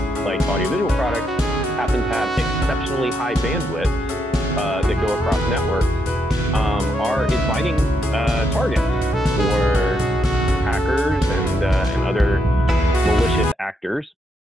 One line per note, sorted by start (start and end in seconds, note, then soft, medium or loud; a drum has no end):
0.00 0.92 G#2 medium
0.00 0.15 C#4 medium
0.00 0.16 E4 medium
0.00 0.92 F#4 medium
0.00 0.16 G#4 medium
0.15 0.33 C#4 medium
0.15 0.33 E4 medium
0.15 0.33 G#4 medium
0.15 0.39 E5 medium
0.15 closed hi-hat medium
0.40 0.75 C#4 medium
0.40 0.75 E4 medium
0.40 0.75 G#4 medium
0.40 0.63 G#5 medium
0.40 kick loud
0.40 snare loud
0.40 closed hi-hat medium
0.65 0.88 C#6 medium
0.65 closed hi-hat medium
0.89 1.24 C#4 medium
0.89 1.04 C#4 medium
0.89 1.24 D#4 medium
0.89 1.24 B4 medium
0.89 kick medium
0.89 closed hi-hat medium
1.03 1.27 D#4 medium
1.15 closed hi-hat medium
1.27 1.41 F#4 medium
1.38 1.73 C#4 medium
1.38 1.74 D#4 medium
1.38 1.66 G#4 medium
1.38 1.74 A4 medium
1.38 kick loud
1.38 snare loud
1.38 closed hi-hat medium
1.64 1.88 F#4 medium
1.64 closed hi-hat medium
1.88 2.05 C#4 medium
1.88 2.06 D#4 medium
1.88 2.83 F#4 loud
1.88 2.06 A4 medium
1.88 kick medium
1.88 closed hi-hat medium
2.12 2.30 C#4 medium
2.12 2.30 D#4 medium
2.12 2.31 B4 medium
2.12 closed hi-hat medium
2.37 2.60 C#4 medium
2.37 2.62 D#4 medium
2.37 2.62 B4 medium
2.37 kick loud
2.37 snare loud
2.37 closed hi-hat medium
2.61 3.32 C#3 medium
2.61 3.21 C#4 medium
2.61 3.21 F#4 medium
2.61 3.21 A4 medium
2.61 kick medium
2.61 closed hi-hat medium
2.86 3.81 F#4 medium
2.86 closed hi-hat medium
3.12 closed hi-hat medium
3.35 3.70 C#4 medium
3.35 3.71 F#4 medium
3.35 3.71 A4 medium
3.35 kick loud
3.35 snare loud
3.35 closed hi-hat medium
3.60 closed hi-hat medium
3.84 4.02 C#4 medium
3.84 4.02 F#4 medium
3.84 4.02 G#4 medium
3.84 kick medium
3.84 closed hi-hat medium
4.09 4.26 C#4 medium
4.09 4.27 F#4 medium
4.09 4.27 A4 medium
4.09 4.32 E5 medium
4.09 closed hi-hat medium
4.34 4.69 C#4 medium
4.34 4.69 F#4 medium
4.34 4.69 G#4 medium
4.34 4.57 F#5 medium
4.34 kick loud
4.34 snare loud
4.34 closed hi-hat medium
4.58 4.82 G#5 medium
4.58 closed hi-hat medium
4.83 5.03 E1 medium
4.83 5.53 B2 medium
4.83 5.18 E4 medium
4.83 5.18 F#4 medium
4.83 4.90 F#4 medium
4.83 5.18 G#4 medium
4.83 kick medium
4.83 closed hi-hat medium
4.97 5.23 G#4 medium
5.08 closed hi-hat medium
5.20 5.30 E1 medium
5.20 5.35 A4 medium
5.32 5.52 E1 medium
5.32 5.67 E4 medium
5.32 5.67 F#4 medium
5.32 5.38 G4 medium
5.32 5.59 B4 medium
5.32 kick loud
5.32 snare loud
5.32 closed hi-hat medium
5.39 5.70 G#4 medium
5.57 5.77 E1 medium
5.57 5.82 G#4 medium
5.57 closed hi-hat medium
5.81 6.01 E1 medium
5.81 5.99 E4 medium
5.81 5.99 F#4 medium
5.81 5.99 G#4 medium
5.81 kick medium
5.81 closed hi-hat medium
6.06 6.26 E1 medium
6.06 6.23 E4 medium
6.06 6.23 F#4 medium
6.06 6.24 B4 medium
6.06 closed hi-hat medium
6.30 6.51 E1 loud
6.30 6.54 E4 medium
6.30 6.55 F#4 medium
6.30 6.55 B4 medium
6.30 kick loud
6.30 snare loud
6.30 closed hi-hat medium
6.55 6.95 C#2 medium
6.55 7.25 G#2 medium
6.55 7.14 C#4 medium
6.55 7.14 E4 medium
6.55 7.14 G#4 medium
6.55 kick medium
6.55 closed hi-hat medium
6.80 6.95 B4 medium
6.80 closed hi-hat medium
6.94 7.20 C#5 medium
7.05 closed hi-hat medium
7.17 7.27 C#2 medium
7.17 7.30 D#5 medium
7.28 7.63 C#4 medium
7.28 7.64 E4 medium
7.28 7.64 B4 medium
7.28 7.57 E5 medium
7.28 kick loud
7.28 snare loud
7.28 closed hi-hat medium
7.54 7.74 C#2 medium
7.54 7.79 C#5 medium
7.54 closed hi-hat medium
7.77 7.98 C#2 medium
7.77 7.95 C#4 medium
7.77 7.95 E4 medium
7.77 7.96 F#4 medium
7.77 kick loud
7.77 closed hi-hat medium
8.02 8.23 C#2 medium
8.02 8.19 C#4 medium
8.02 8.20 E4 medium
8.02 8.20 G#4 medium
8.02 closed hi-hat medium
8.27 8.47 C#2 medium
8.27 8.51 E5 medium
8.27 kick loud
8.27 snare loud
8.27 closed hi-hat medium
8.52 8.72 C#2 medium
8.52 8.98 C#5 medium
8.52 closed hi-hat medium
8.76 8.96 B1 medium
8.76 9.11 C#4 medium
8.76 9.11 D#4 medium
8.76 8.91 E4 medium
8.76 9.11 B4 medium
8.76 kick medium
8.76 closed hi-hat medium
8.90 9.15 F#4 medium
9.01 closed hi-hat medium
9.01 floor tom medium
9.13 9.23 B1 medium
9.13 9.38 A4 medium
9.25 9.46 B1 medium
9.25 9.60 C#4 medium
9.25 9.60 D#4 medium
9.25 9.60 B4 medium
9.25 kick loud
9.25 snare loud
9.25 closed hi-hat loud
9.39 9.77 G#4 loud
9.50 9.70 B1 medium
9.50 closed hi-hat medium
9.63 floor tom medium
9.74 9.95 B1 medium
9.74 9.92 C#4 medium
9.74 9.92 D#4 medium
9.74 10.24 F#4 medium
9.74 9.92 A4 medium
9.74 kick medium
9.74 closed hi-hat medium
9.99 10.19 B1 medium
9.99 10.16 C#4 medium
9.99 10.16 D#4 medium
9.99 10.17 G#4 medium
9.99 closed hi-hat medium
9.99 floor tom medium
10.23 10.44 B1 loud
10.23 10.46 C#4 medium
10.23 10.48 D#4 medium
10.23 10.75 F#4 loud
10.23 10.47 A4 medium
10.23 kick loud
10.23 snare loud
10.23 closed hi-hat medium
10.47 10.89 F#1 medium
10.47 11.18 C#3 medium
10.47 11.07 C#4 medium
10.47 11.07 F#4 medium
10.47 11.07 A4 medium
10.47 kick medium
10.47 closed hi-hat medium
10.60 floor tom medium
10.73 11.09 A4 medium
10.73 closed hi-hat medium
10.98 closed hi-hat medium
11.09 11.20 F#1 medium
11.09 11.37 A4 medium
11.21 11.42 F#1 medium
11.21 11.56 C#4 medium
11.21 11.57 F#4 medium
11.21 11.57 B4 medium
11.21 kick loud
11.21 snare loud
11.21 closed hi-hat medium
11.35 11.48 F#4 medium
11.46 11.71 F#1 medium
11.46 12.45 E4 medium
11.46 closed hi-hat medium
11.59 floor tom medium
11.71 11.91 B1 medium
11.71 12.41 B2 medium
11.71 12.41 F#3 medium
11.71 11.88 E4 medium
11.71 11.89 F#4 medium
11.71 11.89 B4 medium
11.71 kick medium
11.71 snare soft
11.83 snare soft
11.95 12.16 B1 medium
11.95 12.13 E4 medium
11.95 12.13 F#4 medium
11.95 12.14 G#4 medium
12.20 12.40 B1 medium
12.20 12.55 E4 medium
12.20 12.55 F#4 medium
12.20 12.55 B4 medium
12.20 kick loud
12.32 mid tom medium
12.45 12.65 B1 medium
12.45 floor tom medium
12.57 floor tom medium
12.69 12.89 E2 loud
12.69 13.39 B2 medium
12.69 13.04 B3 loud
12.69 12.81 E4 medium
12.69 13.04 E4 loud
12.69 13.04 G#4 loud
12.69 13.04 B4 loud
12.69 kick loud
12.69 crash medium
12.94 13.45 F#4 loud
12.94 hi-hat pedal medium
12.94 open hi-hat medium
13.06 13.16 E2 loud
13.06 13.18 F#4 medium
13.18 13.36 B3 medium
13.18 13.36 E4 medium
13.18 13.30 E4 medium
13.18 13.36 G#4 medium
13.18 13.36 B4 medium
13.18 kick loud
13.18 snare loud
13.18 hi-hat pedal medium
13.18 open hi-hat loud
13.42 13.52 D#2 medium
13.42 13.52 B3 medium
13.42 13.52 E4 medium
13.42 13.52 G#4 medium
13.42 13.52 B4 medium
13.42 hi-hat pedal medium
13.42 open hi-hat medium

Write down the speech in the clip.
like audiovisual products, happen to have exceptionally high bandwidths uh, that go across networks, um, are inviting uh, targets for hackers and uh, and other malicious actors.